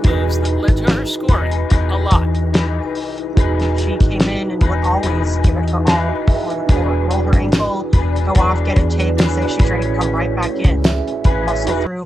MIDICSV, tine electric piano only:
0, 0, Header, 1, 2, 480
1, 0, Start_track
1, 0, Key_signature, 4, "major"
1, 0, Tempo, 831025
1, 27, Time_signature, 4, 2, 24, 8
1, 6856, End_track
2, 0, Start_track
2, 0, Title_t, "Tine electric piano"
2, 0, Program_c, 0, 4
2, 0, Control_c, 0, 64, 127
2, 13, Note_on_c, 0, 63, 63
2, 23, Note_on_c, 0, 66, 58
2, 34, Note_on_c, 0, 68, 57
2, 36, Control_c, 0, 64, 0
2, 41, Note_on_c, 0, 71, 73
2, 128, Control_c, 0, 64, 127
2, 1917, Note_off_c, 0, 63, 0
2, 1922, Note_off_c, 0, 66, 0
2, 1927, Note_off_c, 0, 68, 0
2, 1928, Note_on_c, 0, 63, 69
2, 1931, Note_off_c, 0, 71, 0
2, 1938, Note_on_c, 0, 66, 62
2, 1948, Note_on_c, 0, 68, 67
2, 1954, Note_on_c, 0, 71, 75
2, 3114, Note_off_c, 0, 63, 0
2, 3119, Note_off_c, 0, 66, 0
2, 3124, Note_off_c, 0, 68, 0
2, 3127, Note_off_c, 0, 71, 0
2, 3512, Note_on_c, 0, 75, 58
2, 3515, Note_on_c, 0, 66, 49
2, 3618, Note_off_c, 0, 75, 0
2, 3619, Note_off_c, 0, 66, 0
2, 3628, Note_on_c, 0, 76, 72
2, 3629, Note_on_c, 0, 68, 56
2, 3752, Note_off_c, 0, 76, 0
2, 3753, Note_off_c, 0, 68, 0
2, 3761, Note_on_c, 0, 80, 64
2, 3765, Note_on_c, 0, 71, 47
2, 3850, Note_on_c, 0, 62, 71
2, 3862, Note_on_c, 0, 66, 58
2, 3870, Note_off_c, 0, 71, 0
2, 3872, Note_on_c, 0, 68, 63
2, 3875, Control_c, 0, 64, 0
2, 3877, Note_on_c, 0, 71, 79
2, 3974, Control_c, 0, 64, 127
2, 3988, Note_off_c, 0, 80, 0
2, 5035, Note_off_c, 0, 62, 0
2, 5040, Note_off_c, 0, 66, 0
2, 5046, Note_off_c, 0, 68, 0
2, 5048, Note_off_c, 0, 71, 0
2, 5069, Note_on_c, 0, 68, 61
2, 5071, Note_on_c, 0, 59, 44
2, 5193, Note_off_c, 0, 68, 0
2, 5194, Note_off_c, 0, 59, 0
2, 5199, Note_on_c, 0, 71, 71
2, 5201, Note_on_c, 0, 62, 59
2, 5301, Note_off_c, 0, 71, 0
2, 5302, Note_off_c, 0, 62, 0
2, 5308, Note_on_c, 0, 73, 65
2, 5309, Note_on_c, 0, 64, 57
2, 5432, Note_off_c, 0, 73, 0
2, 5433, Note_off_c, 0, 64, 0
2, 5443, Note_on_c, 0, 74, 64
2, 5445, Note_on_c, 0, 66, 52
2, 5534, Note_on_c, 0, 61, 64
2, 5544, Note_on_c, 0, 64, 57
2, 5553, Control_c, 0, 64, 0
2, 5556, Note_on_c, 0, 68, 61
2, 5565, Note_on_c, 0, 71, 73
2, 5658, Control_c, 0, 64, 127
2, 5668, Note_off_c, 0, 74, 0
2, 5669, Note_off_c, 0, 66, 0
2, 6021, Note_off_c, 0, 68, 0
2, 6025, Note_off_c, 0, 71, 0
2, 6266, Note_on_c, 0, 76, 66
2, 6270, Note_on_c, 0, 68, 50
2, 6494, Note_off_c, 0, 76, 0
2, 6496, Note_off_c, 0, 68, 0
2, 6503, Note_on_c, 0, 80, 66
2, 6509, Note_on_c, 0, 71, 65
2, 6628, Note_on_c, 0, 76, 62
2, 6629, Note_off_c, 0, 80, 0
2, 6632, Note_off_c, 0, 71, 0
2, 6635, Note_on_c, 0, 68, 56
2, 6716, Note_off_c, 0, 61, 0
2, 6721, Note_off_c, 0, 64, 0
2, 6725, Note_on_c, 0, 63, 67
2, 6735, Note_on_c, 0, 66, 61
2, 6739, Note_off_c, 0, 68, 0
2, 6746, Note_on_c, 0, 68, 62
2, 6752, Control_c, 0, 64, 0
2, 6754, Note_on_c, 0, 71, 74
2, 6856, Note_off_c, 0, 63, 0
2, 6856, Note_off_c, 0, 66, 0
2, 6856, Note_off_c, 0, 68, 0
2, 6856, Note_off_c, 0, 71, 0
2, 6856, Note_off_c, 0, 76, 0
2, 6856, End_track
0, 0, End_of_file